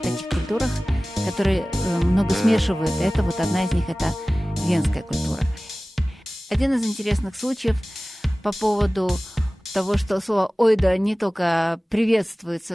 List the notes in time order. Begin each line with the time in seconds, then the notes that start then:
Already playing: D#4 D#5
0.03 B2, open hi-hat
0.19 closed hi-hat
0.32 kick, snare, closed hi-hat
0.60 G#1, open hi-hat
0.76 closed hi-hat
0.88 G#1 A#3 A#4, kick
1.04 open hi-hat
1.16 G#2, open hi-hat
1.32 muted fingered electric bass stroke
1.45 G#1, kick
1.73 G#1, open hi-hat
2.01 G#1, kick
2.30 G#2, open hi-hat
2.58 kick
2.86 D#2, open hi-hat
3.15 G#1, kick
3.30 open hi-hat
3.43 G#2, open hi-hat
3.59 muted fingered electric bass stroke
3.71 G#1, kick
4.00 G#1, open hi-hat
4.28 G#1, kick
4.56 G#2, open hi-hat
4.85 kick
5.13 D#2, open hi-hat
5.41 kick
5.57 open hi-hat
5.70 open hi-hat
5.98 kick
6.26 open hi-hat
6.54 kick
6.83 open hi-hat
7.11 kick
7.39 open hi-hat
7.68 kick
7.83 open hi-hat
7.96 open hi-hat
8.24 kick
8.52 open hi-hat
8.81 kick
9.09 kick, open hi-hat
9.37 kick
9.66 open hi-hat
9.94 kick
10.79 kick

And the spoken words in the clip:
таких культурах, которые э, много смешивают. Это вот одна из них, это венская культура. Один из интересных случаев по поводу того, что слово «ойда» не только приветствуется